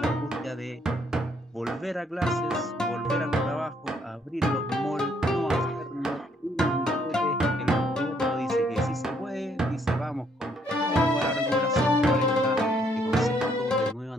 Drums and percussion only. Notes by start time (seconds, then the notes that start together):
0.03 frame drum, darbuka dum
0.21 darbuka ka
0.32 frame drum
0.36 darbuka tek
0.76 darbuka ka
0.86 frame drum, darbuka dum
1.13 frame drum, darbuka dum
1.29 darbuka ka
1.42 darbuka ka
1.67 darbuka tek, frame drum
1.81 darbuka ka
2.09 darbuka ka
2.22 frame drum, darbuka dum
2.50 darbuka tek, frame drum
2.93 darbuka ka
3.05 darbuka dum
3.33 frame drum, darbuka dum
3.60 darbuka ka
3.73 darbuka ka
3.86 darbuka tek, frame drum
4.15 darbuka ka
4.29 darbuka ka
4.42 frame drum, darbuka dum
4.69 darbuka tek
5.11 darbuka ka
5.23 frame drum, darbuka dum
5.50 frame drum, darbuka dum
5.79 darbuka ka
5.93 darbuka ka
6.05 darbuka tek, frame drum
6.18 darbuka ka
6.33 darbuka ka
6.46 darbuka ka
6.59 frame drum, darbuka dum
6.87 darbuka tek, frame drum
7.29 darbuka ka
7.40 frame drum, darbuka dum
7.68 frame drum, darbuka dum
7.98 darbuka ka
8.12 darbuka ka
8.22 darbuka tek, frame drum
8.39 darbuka ka
8.51 darbuka ka
8.65 darbuka ka
8.78 frame drum, darbuka dum
9.05 darbuka tek, frame drum
9.46 darbuka ka
9.59 frame drum, darbuka dum
9.87 frame drum, darbuka dum
10.03 darbuka ka
10.16 darbuka ka
10.41 darbuka tek, frame drum
10.56 darbuka ka
10.69 darbuka tek
10.82 darbuka ka
10.95 darbuka dum, frame drum
11.22 darbuka tek, frame drum
11.51 darbuka ka
11.65 darbuka ka
11.76 frame drum, darbuka dum
12.03 frame drum, darbuka dum
12.57 darbuka tek, frame drum
13.13 darbuka dum, frame drum
13.27 darbuka ka
13.41 darbuka tek, frame drum
13.69 darbuka ka